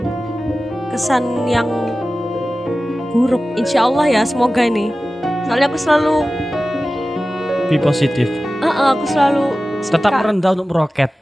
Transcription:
X:1
M:4/4
L:1/8
Q:1/4=93
K:G#dor
V:1 name="Violin"
=F _E =G F =A G F2 | C E D2 C D E G | F2 A G F E F2 | G2 F E D F3 |]
V:2 name="Felt piano"
=f3 _e =d3 =c | A3 c e4 | f3 e d3 c | B3 d f4 |]
V:3 name="Felt piano"
(3=A,, _E =c (3=F, c F, (3A,, E c (3F, c F, | (3A,,, C A (3E, A E, (3E,, C A (3E, A E, | (3A,,, C A (3E, A E, (3A,,, C A (3F, A E, | (3B,,, D G (3G, G G, (3B,,, D G (3G, G G, |]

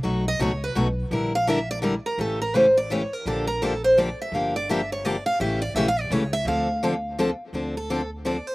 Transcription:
X:1
M:3/4
L:1/16
Q:"Swing" 1/4=168
K:Dm
V:1 name="Steel-string acoustic guitar"
z2 ^d2 ^c2 =B2 z4 | z2 f2 e2 d2 z2 B2 | A2 B2 c2 d2 ^c2 B2 | A2 B2 A2 c2 d2 e2 |
f2 d2 e2 ^c2 d2 f2 | e2 d2 (3e2 f2 d2 ^c2 e2 | f8- f3 z | z2 A4 z2 d2 c2 |]
V:2 name="Steel-string acoustic guitar"
[=B,,^F,A,^D^F]2 z2 [B,,F,A,DF] z3 [B,,F,A,DF] z3 | [D,G,DEB]2 z2 [D,G,DEB] z3 [D,G,DEB] z3 | [^C,E,A,^CG]2 z2 [C,E,A,CG] z3 [C,E,A,CG] z3 | [D,F,B,DG]2 z2 [D,F,B,DG] z3 [D,F,B,DG] z3 |
[D,F,B,DG]2 z2 [D,F,B,DG] z3 [D,F,B,DG] z3 | [^C,E,A,^CG]2 z2 [C,E,A,CG] z3 [C,E,A,CG] z3 | [D,F,CDA]2 z2 [D,F,CDA] z3 [D,F,CDA] z3 | [D,F,CDA]2 z2 [D,F,CDA] z3 [D,F,CDA] z3 |]
V:3 name="Upright bass" clef=bass
=B,,,4 ^C,,4 B,,,4 | B,,,12 | A,,,12 | B,,,12 |
G,,,12 | A,,,4 B,,,4 ^C,,4 | D,,12 | D,,12 |]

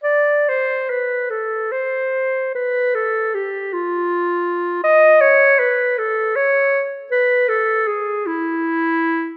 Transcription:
X:1
M:6/8
L:1/8
Q:3/8=52
K:Am
V:1 name="Clarinet"
d c B A c2 | B A G F3 | ^d ^c B A c z | B A ^G E3 |]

